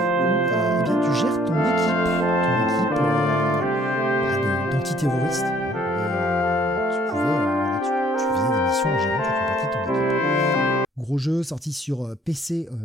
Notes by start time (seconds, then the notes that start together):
Already playing: F3 C5
0.18 C3
0.51 F3 A3
0.85 A#2 D4 F4
1.53 F2 A3 A4 F5
1.88 C5
2.22 C4 A5
2.56 A2 C4
2.90 D3 A#3 F4 D5
3.26 A3
3.60 C3 G3 G4 C5
3.97 A3
4.33 G3
4.67 F3
5.02 C3 E3 G4 G5
5.38 G3
5.74 F3 A4 F5
6.09 G4
6.43 A4
6.77 A3
7.12 D4 F4 F5
7.47 G5
7.81 C4 G4
8.15 A#4
8.49 A#4 G5
8.85 G3 A#5
9.19 A3 C5 A5
9.86 C3 G3 E4 C5
10.21 D3 F3
10.54 C3 G3 G4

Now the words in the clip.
où euh, eh bien tu gères ton équipe, ton équipe euh, bah, d'antiterroristes, hein, et euh, tu pouvais voilà tu, faisais des missions en gérant toute une partie de ton équipe. Gros jeu sorti sur PC